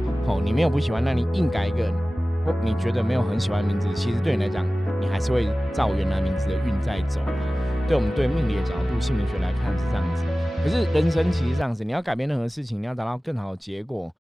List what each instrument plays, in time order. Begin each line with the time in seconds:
Already playing: analog synth bass B1, supersaw synth B3, downlifter
0.07 grand piano E3 G#3 B3 E4, supersaw synth E3 G#3 G#4, soft synth lead G#4
0.37 analog synth bass E2
0.67 soft synth lead G#4
0.97 analog synth bass E2
1.13 analog synth bass E2
1.27 soft synth lead B4
1.57 analog synth bass E2
1.73 analog synth bass E2
2.17 analog synth bass E2
2.47 supersaw synth E3 A3 C#4 F#4, grand piano F#3 A3 C#4 E4
2.77 analog synth bass F#2
3.07 soft synth lead A4
3.37 analog synth bass F#2
3.53 analog synth bass F#2
3.67 soft synth lead G#4
3.97 analog synth bass F#2
4.13 analog synth bass F#2
4.27 soft synth lead F#4
4.57 analog synth bass F#2
4.87 supersaw synth C#3 G#3 B3 E4, grand piano G#3 B3 C#4 E4, soft synth lead B4
5.17 analog synth bass C#2
5.47 soft synth lead C#5
5.77 analog synth bass C#2
5.93 analog synth bass C#2
6.07 soft synth lead C#5
6.37 analog synth bass C#2
6.53 analog synth bass C#2
6.97 analog synth bass C#2
7.27 supersaw synth D#3 A3 F#4, grand piano F#3 A3 B3 D#4
7.57 analog synth bass B1
7.87 soft synth lead B4
8.17 analog synth bass B1
8.33 analog synth bass B1
8.47 soft synth lead A4
8.77 analog synth bass B1
8.93 analog synth bass B1
9.07 soft synth lead G#4
9.37 analog synth bass B1
9.67 supersaw synth G#2 E3 E4, grand piano E3 B3 E4
9.97 analog synth bass E2
10.27 soft synth lead C#5
10.57 analog synth bass E2, soft synth lead C#5
10.73 analog synth bass E2
10.87 soft synth lead B4
11.17 analog synth bass E2, soft synth lead A4
11.33 analog synth bass E2
11.47 soft synth lead G#4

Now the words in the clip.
好，你没有不喜欢，那你硬改一个不你觉得没有很喜欢名字，其实对你来讲，你还是会照原来名字的运在走啦。对我们对命理的角度、姓名学来看是这样子。可是人生其实这样子，你要改变任何事情，你要达到更好的结果，